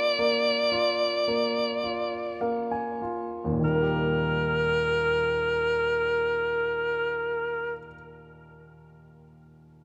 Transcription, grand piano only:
0.00 0.17 A#3 soft
0.00 0.70 F4 soft
0.19 1.26 A#3 soft
0.72 1.82 F4 soft
1.28 2.40 A#3 soft
1.84 3.00 F4 soft
2.41 3.59 A#3 soft
2.41 2.69 F5 soft
2.71 3.59 G#5 soft
3.02 3.61 F4 soft
3.44 7.56 D#2 soft
3.52 7.63 A#2 soft
3.59 7.71 D#3 soft
3.67 7.79 G3 soft
3.75 7.86 A#3 soft
3.82 7.94 G4 soft

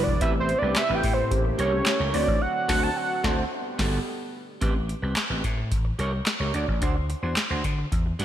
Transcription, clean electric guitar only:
0.07 muted clean electric guitar stroke soft
0.21 0.35 C4 medium
0.21 0.35 G4 medium
0.21 0.34 B4 medium
0.35 muted clean electric guitar stroke soft
0.48 muted clean electric guitar stroke soft
0.62 0.74 C4 medium
0.62 0.73 G4 medium
0.62 0.73 B4 medium
0.76 muted clean electric guitar stroke soft
0.89 1.02 C4 medium
0.89 1.03 G4 medium
0.89 1.03 B4 medium
1.03 muted clean electric guitar stroke soft
1.17 muted clean electric guitar stroke soft
1.45 muted clean electric guitar stroke medium
1.58 1.72 G4 medium
1.58 1.73 A#4 loud
1.58 1.71 C#5 loud
1.73 muted clean electric guitar stroke medium
1.86 muted clean electric guitar stroke soft
2.00 2.14 G4 medium
2.00 2.14 A#4 medium
2.00 2.14 C#5 medium
2.14 2.24 C4 medium
2.14 2.25 F#4 medium
2.14 2.25 B4 medium
2.28 muted clean electric guitar stroke soft
2.68 2.88 C4 loud
2.68 2.88 F#4 loud
2.68 2.87 A4 medium
3.24 3.43 C4 loud
3.24 3.43 F#4 loud
3.24 3.42 A4 medium
3.79 3.97 B3 loud
3.79 3.98 F#4 loud
3.79 3.98 A4 loud
4.61 4.75 C4 medium
4.61 4.75 G4 medium
4.61 4.74 B4 medium
4.75 muted clean electric guitar stroke medium
4.89 muted clean electric guitar stroke soft
5.02 5.14 C4 soft
5.02 5.14 G4 medium
5.02 5.13 B4 soft
5.30 5.42 C4 soft
5.30 5.43 G4 medium
5.30 5.44 B4 medium
5.44 muted clean electric guitar stroke soft
5.58 muted clean electric guitar stroke soft
5.85 muted clean electric guitar stroke soft
5.99 6.13 G4 medium
5.99 6.13 A#4 medium
5.99 6.11 C#5 medium
6.13 muted clean electric guitar stroke soft
6.26 muted clean electric guitar stroke soft
6.40 6.54 G4 medium
6.40 6.54 A#4 medium
6.40 6.54 C#5 medium
6.54 6.65 D4 medium
6.54 6.65 F#4 medium
6.54 6.66 D5 medium
6.82 6.95 D4 medium
6.82 6.96 F#4 medium
6.82 6.94 C5 medium
6.96 muted clean electric guitar stroke soft
7.09 muted clean electric guitar stroke soft
7.23 7.34 D4 soft
7.23 7.34 F#4 soft
7.23 7.34 C5 medium
7.38 muted clean electric guitar stroke soft
7.51 7.63 D4 medium
7.51 7.64 F#4 medium
7.51 7.64 C5 medium
7.64 muted clean electric guitar stroke soft
7.79 muted clean electric guitar stroke soft
8.06 muted clean electric guitar stroke soft
8.19 8.25 G3 medium
8.19 8.25 D4 medium
8.19 8.25 F#4 medium

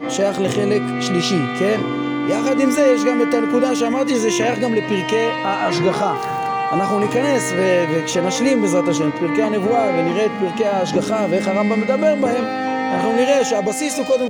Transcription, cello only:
0.03 0.46 C4 medium
0.45 1.76 B3 medium
1.75 4.18 D4 medium
4.20 4.43 F4 medium
4.42 5.71 D#4 medium
5.70 5.94 F4 medium
5.93 6.14 G#4 medium
6.13 7.06 G4 medium
7.04 8.13 D#4 medium
8.14 8.36 C4 medium
8.35 9.03 D4 medium
9.01 9.23 D#4 medium
9.24 9.46 D4 medium
9.44 9.66 A#3 medium
9.65 10.10 C4 medium
10.09 10.35 A#3 medium
10.33 10.56 G#3 medium
10.54 10.74 A#3 medium
10.76 10.96 G3 medium
10.94 12.27 G#3 medium
12.26 14.28 C4 medium

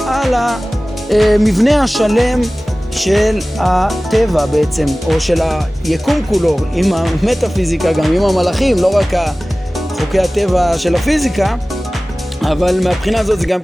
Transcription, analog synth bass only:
0.00 0.18 F#1 medium
0.38 0.67 F#1 medium
0.73 1.03 F#1 loud
1.12 1.40 F#1 medium
1.46 1.76 F#1 medium
1.85 2.13 F#1 medium
2.34 2.62 D2 medium
2.68 2.98 D2 loud
3.07 3.35 D2 medium
3.41 3.71 D2 medium
3.80 4.08 D2 medium
4.29 4.57 D2 medium
4.63 4.93 D2 loud
5.02 5.30 D2 medium
5.36 5.66 D2 medium
5.75 6.03 D2 medium
6.24 6.52 D2 medium
6.58 6.88 E2 loud
6.97 7.25 E2 medium
7.31 7.61 E2 medium
7.70 7.98 E2 medium
8.19 8.47 E2 medium
8.53 8.83 E2 loud
8.92 9.20 E2 medium
9.26 9.56 E2 medium
9.65 9.93 E2 medium
10.14 10.42 C#2 medium
10.48 10.78 C#2 loud
10.87 11.15 C#2 medium
11.21 11.51 C#2 medium
11.60 11.89 C#2 medium
12.09 12.37 C#2 medium
12.43 12.73 C#2 loud
12.82 13.11 C#2 medium
13.17 13.47 C#2 medium

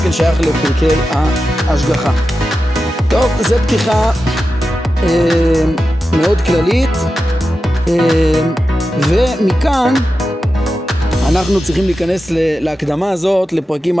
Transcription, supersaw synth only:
0.20 0.32 B3 medium
0.20 0.32 D#4 medium
0.20 0.32 F#4 medium
0.20 0.32 B4 medium
0.20 0.32 D#5 loud
0.55 0.87 B3 medium
0.55 0.87 D#4 medium
0.55 0.87 F#4 medium
0.55 0.87 B4 medium
0.55 0.87 D#5 medium
0.89 1.22 B3 medium
0.89 1.22 D#4 medium
0.89 1.22 F#4 medium
0.89 1.22 B4 medium
0.89 1.22 D#5 medium
1.24 1.56 B3 medium
1.24 1.56 D#4 medium
1.24 1.56 F#4 medium
1.24 1.57 B4 medium
1.24 1.56 D#5 loud
1.59 1.72 B3 medium
1.59 1.72 D#4 medium
1.59 1.72 F#4 medium
1.59 1.72 B4 medium
1.59 1.72 G#5 medium
2.06 2.18 B3 loud
2.06 2.18 D#4 medium
2.06 2.18 G#4 medium
2.06 2.18 B4 medium
2.06 2.18 D#5 loud
2.41 2.73 B3 medium
2.41 2.73 D#4 medium
2.41 2.73 G#4 medium
2.41 2.73 B4 medium
2.41 2.73 D#5 medium
2.76 3.08 B3 medium
2.76 3.08 D#4 medium
2.76 3.08 G#4 medium
2.76 3.08 B4 medium
2.76 3.08 D#5 medium
3.10 3.43 B3 medium
3.10 3.43 D#4 medium
3.10 3.43 G#4 medium
3.10 3.43 B4 medium
3.10 3.43 D#5 loud
3.45 3.58 B3 medium
3.45 3.58 D#4 medium
3.45 3.58 G#4 medium
3.45 3.58 B4 medium
3.45 3.58 G#5 medium
3.92 4.04 B3 medium
3.92 4.04 D#4 medium
3.92 4.04 F#4 medium
3.92 4.04 B4 medium
3.92 4.04 D#5 loud
4.27 4.59 B3 medium
4.27 4.59 D#4 medium
4.27 4.59 F#4 medium
4.27 4.59 B4 medium
4.27 4.59 D#5 medium
4.62 4.94 B3 medium
4.62 4.94 D#4 medium
4.62 4.94 F#4 medium
4.62 4.94 B4 medium
4.62 4.94 D#5 medium
4.96 5.29 B3 medium
4.96 5.29 D#4 medium
4.96 5.29 F#4 medium
4.96 5.29 B4 medium
4.96 5.29 D#5 medium
5.31 5.44 B3 medium
5.31 5.44 D#4 medium
5.31 5.44 F#4 medium
5.31 5.44 B4 medium
5.31 5.44 G#5 medium
5.78 5.91 B3 medium
5.78 5.91 E4 medium
5.78 5.91 G#4 medium
5.78 5.91 B4 medium
5.78 5.91 E5 loud
6.13 6.45 B3 medium
6.13 6.45 E4 medium
6.13 6.45 G#4 medium
6.13 6.45 B4 medium
6.13 6.45 E5 medium
6.48 6.80 B3 medium
6.48 6.80 E4 medium
6.48 6.80 G#4 medium
6.48 6.80 B4 medium
6.48 6.80 E5 medium
6.83 7.15 B3 medium
6.83 7.15 E4 medium
6.83 7.15 G#4 medium
6.83 7.15 B4 medium
6.83 7.15 E5 medium
7.17 7.30 B3 medium
7.17 7.30 E4 medium
7.17 7.30 G#4 medium
7.17 7.30 B4 medium
7.17 7.30 G#5 medium
7.64 7.77 B3 medium
7.64 7.77 D#4 medium
7.64 7.77 F#4 medium
7.64 7.77 B4 medium
7.64 7.77 D#5 loud
7.99 8.31 B3 medium
7.99 8.31 D#4 medium
7.99 8.31 F#4 medium
7.99 8.31 B4 medium
7.99 8.31 D#5 medium
8.34 8.66 B3 medium
8.34 8.66 D#4 medium
8.34 8.66 F#4 medium
8.34 8.66 B4 medium
8.34 8.66 D#5 medium
8.69 9.01 B3 medium
8.69 9.01 D#4 medium
8.69 9.01 F#4 medium
8.69 9.01 B4 medium
8.69 9.01 D#5 loud
9.04 9.16 B3 medium
9.04 9.16 D#4 medium
9.04 9.16 F#4 medium
9.04 9.16 B4 medium
9.04 9.16 G#5 medium
9.50 9.63 B3 medium
9.50 9.63 D#4 medium
9.50 9.63 G#4 medium
9.50 9.63 B4 medium
9.50 9.63 D#5 loud
9.85 10.17 B3 medium
9.85 10.17 D#4 medium
9.85 10.17 G#4 medium
9.85 10.17 B4 medium
9.85 10.17 D#5 medium
10.20 10.52 B3 medium
10.20 10.52 D#4 medium
10.20 10.52 G#4 medium
10.20 10.52 B4 medium
10.20 10.52 D#5 medium
10.55 10.64 B3 medium
10.55 10.64 D#4 medium
10.55 10.64 G#4 medium
10.55 10.64 B4 medium
10.55 10.64 D#5 loud
10.66 10.98 B3 medium
10.66 10.98 D#4 medium
10.66 10.98 G#4 medium
10.66 10.98 B4 medium
10.66 10.98 C#5 medium
11.01 11.11 B3 medium
11.01 11.11 D#4 medium
11.01 11.11 G#4 medium
11.01 11.11 B4 medium
11.01 11.11 G#5 medium
11.13 11.30 B3 medium
11.13 11.30 D#4 medium
11.13 11.30 F#4 medium
11.13 11.30 B4 medium
11.13 11.30 D#5 medium

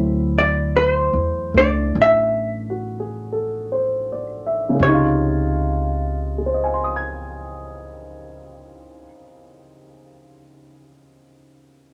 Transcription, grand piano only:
0.00 4.80 F#3 soft
0.00 1.53 A3 soft
0.00 4.81 C4 soft
0.00 4.81 E4 medium
1.54 4.81 A3 soft
1.54 4.83 D4 soft
2.70 3.09 F#4 soft
3.00 3.47 G#4 soft
3.32 4.00 A4 soft
3.72 4.33 C5 soft
4.12 4.56 D5 soft
4.46 4.98 E5 soft
4.69 8.99 C#3 medium
4.75 9.04 G#3 medium
4.81 9.11 C3 soft
4.87 9.16 D#4 medium
4.94 9.24 F4 medium
6.38 10.64 G#4 soft
6.46 10.72 C5 soft
6.54 10.80 D#5 soft
6.64 10.89 G#5 soft
6.74 10.99 C6 soft
6.84 11.09 D#6 soft
6.96 11.22 G#6 soft

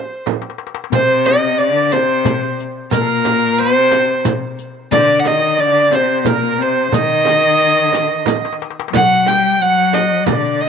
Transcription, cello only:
0.91 1.60 C3 medium
1.58 1.94 D3 medium
1.93 2.59 C3 medium
2.93 3.62 A#2 medium
3.61 4.27 C3 medium
4.92 5.28 D3 loud
5.26 5.59 D#3 medium
5.58 5.93 D3 medium
5.91 6.27 C3 medium
6.26 6.60 A#2 medium
6.58 6.93 C3 medium
6.91 8.59 D#3 medium
8.92 9.26 F#3 medium
9.25 9.51 G3 medium
9.51 9.60 G3 medium
9.59 10.28 F#3 medium
10.27 10.63 D3 medium
10.62 10.68 D#3 medium

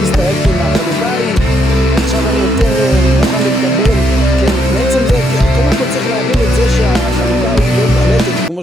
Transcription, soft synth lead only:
0.00 0.14 A4 medium
0.13 0.47 D5 loud
0.45 1.07 E5 loud
1.35 1.96 A4 medium
1.94 2.38 B4 medium
2.37 2.60 A4 medium
2.58 3.20 C5 loud
3.19 3.77 D5 medium
3.77 4.22 E5 loud
4.20 4.44 D5 loud
4.43 5.09 C5 medium
5.07 5.40 D5 loud
5.39 6.02 E5 loud
6.35 6.98 B4 medium
6.97 7.42 D5 medium
7.40 7.65 C#5 medium
7.63 8.23 D5 medium
8.21 8.48 E5 loud

